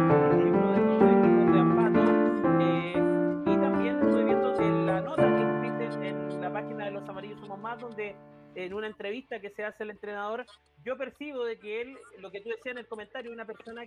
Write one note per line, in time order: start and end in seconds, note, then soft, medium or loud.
0.00 0.96 C4 medium
0.10 0.31 D3 medium
0.10 0.97 A4 medium
0.30 0.52 F3 medium
0.54 0.75 G3 medium
0.76 0.98 A3 medium
1.00 1.22 G3 medium
1.00 1.91 A#3 medium
1.00 1.91 G4 medium
1.23 1.45 F3 medium
1.48 1.70 E3 medium
1.70 1.93 F3 medium
1.94 2.25 A3 medium
1.94 2.25 D4 medium
1.94 3.97 F4 medium
2.44 2.75 E3 medium
2.44 2.75 C4 medium
2.94 3.27 F3 medium
2.94 3.27 D4 medium
3.46 3.80 G3 medium
3.46 3.72 E4 medium
3.74 4.00 D4 medium
4.01 4.37 A3 medium
4.01 5.12 C#4 medium
4.01 4.28 E4 medium
4.29 4.56 G4 medium
4.58 4.94 E3 medium
4.58 4.86 A4 medium
4.88 5.16 C#5 medium
5.18 8.66 D3 medium
5.18 8.68 A3 medium
5.18 8.69 D4 medium
5.18 8.66 F4 medium
5.18 8.66 D5 medium